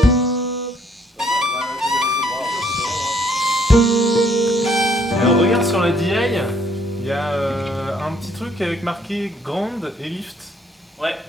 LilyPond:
<<
  \new Staff \with { instrumentName = "Fiddle" } { \time 12/8 \key g \mixolydian \tempo 4. = 41 r4. b''16 d'''16 b''16 b''16 d'''16 b''16 b''16 d'''16 b''8 c'''8 r4 g''8 | r1. | }
  \new Staff \with { instrumentName = "Steel-string acoustic guitar" } { \time 12/8 \key g \mixolydian << { b4 r2. r8 <aes bes bes'>8 bes'4 | <g b f' b'>1. | } \\ { g,4 r2. r8 aes,4 r8 | g,1. | } >> }
  \new DrumStaff \with { instrumentName = "Drums" } \drummode { \time 12/8 bd4. r4. r4. bd4. | r4. r4. r4. r4. | }
>>